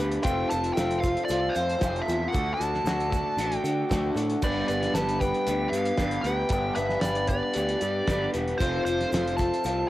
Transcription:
Already playing: G2 D3 G4 B4 D5 B5
0.00 D2 G3 B3 D4
0.12 closed hi-hat
0.23 F1 F2 C3 F3 A3 C4 F4 A4 F5 G5 C6, kick, closed hi-hat, shaker
0.50 F1 C4 F4 A4 A5, closed hi-hat, shaker
0.64 closed hi-hat
0.73 F3 G5, closed hi-hat, shaker
0.77 F1 A3 C4 F4 A4, snare
0.91 closed hi-hat
0.99 A4 F5, shaker
1.04 C4 F4, kick, closed hi-hat
1.17 closed hi-hat
1.25 D5
1.29 C2 F3 A3 C4 F4, closed hi-hat, shaker
1.49 C5
1.55 F2 F3 A3 C4 F4, closed hi-hat, shaker
1.70 closed hi-hat
1.78 A3 C4 F4 A4, snare, closed hi-hat
1.82 F1 F2 C3 F3 A3 C4 F4, kick, shaker
1.96 closed hi-hat
2.02 A4 E5
2.08 E2 F3 A3 C4 F4, closed hi-hat, shaker
2.28 F#5
2.32 D2 D3 A3 D4 F#4 A4 F#5 D6, kick, closed hi-hat, shaker
2.54 A4 A5
2.59 D2 D4 F#4, closed hi-hat, shaker
2.74 snare
2.84 D2 D3 A3 D4 F#4, snare, closed hi-hat, shaker
2.88 A4
3.00 closed hi-hat
3.10 F#4 A4, kick, closed hi-hat, shaker
3.14 D4
3.37 A1 D3 A3 D4 F#4, closed hi-hat, shaker
3.52 closed hi-hat
3.58 G5
3.64 D3 A3 D4 F#4, closed hi-hat, shaker
3.91 D2 D3 A3 D4 F#4 A4, kick, snare, closed hi-hat, shaker
4.14 A2 D4 F#4 A4, closed hi-hat, shaker
4.18 A3
4.30 closed hi-hat
4.41 G1 G2 D3 G3 B3 D4 G4 B4 D5 G5, kick, crash, shaker
4.68 G1 G3 B3 D4 B4 D5, closed hi-hat, shaker
4.83 snare, closed hi-hat
4.94 G1 G3 B3 D4 G4 B4 A5, snare, closed hi-hat, shaker
5.09 closed hi-hat
5.20 B3 D4 B4 G5, kick, closed hi-hat, shaker
5.24 G3
5.34 closed hi-hat
5.47 D2 G3 B3 D4 G4, closed hi-hat, shaker
5.69 G2 G4 F5, closed hi-hat
5.74 G3 B3 D4, shaker
5.86 closed hi-hat
5.97 G1 G2 D3 G3 B3 D4 G4, kick, snare, closed hi-hat, shaker
6.01 B4
6.11 closed hi-hat
6.21 D2 D4 G4 G5, closed hi-hat
6.26 G3 B3 B4, shaker
6.49 G1 G2 D3 G3 B3 D4 B4, kick, closed hi-hat, shaker
6.53 G4
6.75 G1 G3 B3 D4 B4 E5, closed hi-hat, shaker
6.89 snare
7.01 G1 G3 B3 D4 G4 B4 D5, snare, closed hi-hat, shaker
7.15 closed hi-hat
7.28 G3 B3 D4 B4 D5, kick, closed hi-hat, shaker
7.54 D2 G3 B3 D4 G4, closed hi-hat, shaker
7.69 closed hi-hat
7.81 G2 G3 B3 D4 G4, closed hi-hat, shaker
8.06 G1 G2 D3 G3 B3 D4 G4, kick, snare, closed hi-hat, shaker
8.11 B4
8.32 E1 G3 B3 D4 G4 B4, closed hi-hat, shaker
8.48 closed hi-hat
8.58 F1 F2 C3 F3 A3 C4 F4 A4 C5 F5 C6, kick, closed hi-hat, shaker
8.62 A4
8.85 F1 F4 A4 C5, closed hi-hat, shaker
8.90 C4
9.01 snare, closed hi-hat
9.11 F1 F3 A3 C4 F4 A4, snare, closed hi-hat, shaker
9.27 closed hi-hat
9.37 C4 F4 A4 A5, kick, closed hi-hat, shaker
9.54 closed hi-hat
9.64 C2 F3 A3 C4 F4, closed hi-hat, shaker

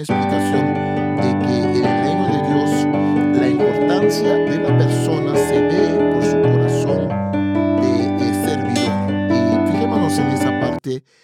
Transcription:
0.09 G2 B3 D4 G4
0.31 D4
0.53 D3 B3
0.75 D4
0.96 B3
1.18 G2 D4
1.41 B3
1.63 F#4
1.83 G2 B3 D4 G4
2.06 D4
2.27 D3 B3
2.50 D4
2.72 B3
2.93 G2 D4
3.16 B3
3.37 F#4
3.59 E2 G#3 D4 G#4
3.81 D4
4.01 E3 G#3
4.24 D4
4.47 G#3
4.67 B2 D4
4.89 G#3
5.12 F#4
5.33 E2 G#3 D4 G#4
5.55 D4
5.77 E3 G#3
5.99 D4
6.22 G#3
6.43 B2 D4
6.65 E2
6.88 F#2
7.10 G2
7.33 D4
7.55 E4
7.77 B3
7.99 G4
8.20 D4
8.43 B3
8.65 B3
8.75 D4
8.85 G2
9.08 D4
9.30 E4
9.52 B3
9.74 G4
9.95 D4
10.18 B3
10.40 D4
10.61 E2

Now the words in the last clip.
explicación de que en el reino de Dios la importancia de la persona se ve por su corazón de eh, servidor. Y fijémonos en esa parte,